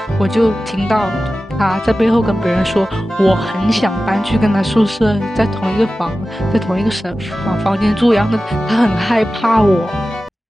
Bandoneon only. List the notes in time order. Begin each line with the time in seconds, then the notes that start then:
0.10 G4 B4 D5
0.27 D4 G4 B4
0.80 F#5
0.98 D5 F5
1.33 E5
1.51 C5
1.69 G4 E5
2.04 D5
2.22 E4 A4 C5
2.40 A4 C5 E5
2.92 A5
3.10 C5 F5
3.44 F4 G4 D5
3.80 F4 G4 C5
4.14 D4 G4 B4
5.20 D4 B4
5.63 A4 B4 F#5
5.89 E5
6.07 D5
6.24 E4 A4 C5
7.30 G4 C#5 E5
7.74 G4 D5
8.01 C#5
8.10 G4 C#5 E5
8.36 A4 D5 F#5
9.42 G4 B4 D5
9.87 B4 D5 G5
10.13 F#5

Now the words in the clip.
我就听到他在背后跟别人说，我很想搬去跟他宿舍，在同一个房，在同一个房房房间住，然后他，他很害怕我。